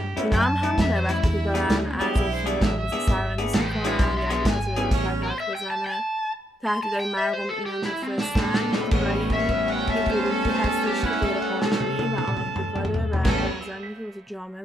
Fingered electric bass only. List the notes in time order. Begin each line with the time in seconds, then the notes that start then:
Already playing: G2
0.17 muted fingered electric bass stroke
0.32 F#2
0.78 F2
1.24 E2
1.69 D2
2.00 muted fingered electric bass stroke
2.16 B1
2.62 A1
3.08 G#1
3.54 A1
4.00 B1
4.45 G#1
4.91 A1
8.36 A#2
8.92 A1
13.26 A1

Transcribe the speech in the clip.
اینا هم همونه. وقتی که دارن اعضاشون رو مثلا سرونیست می‌کنن یا اگه کسی راجبش بد حرف بزنه تهدیدهای مرگم اینا میفرستن. یه جورایی یه گروهی هستش که غیر قانونی و آنتیکاله و به نظر میاد که واسه جامعه